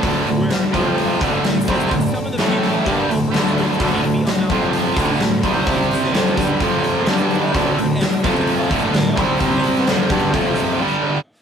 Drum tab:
HH |o-o-o-o-o-o-o-o-|o-o-o-o-o-o-o-o-|o-o-o-o-o-o-o-o-|o-o-o-o-o-o-o-o-|
SD |----o-------o---|----o-o-----o---|----o-------o---|---oo-o-----o---|
BD |o-----o---o---o-|o-------o-------|o-----o---o---o-|o-----o-o-------|

HH |o-o-o-o-o-o-o-o-|o-o-o-o-o-o-----|
SD |----o-o-----o---|---oo-o---------|
BD |o-----o---o---o-|o-----o-o-------|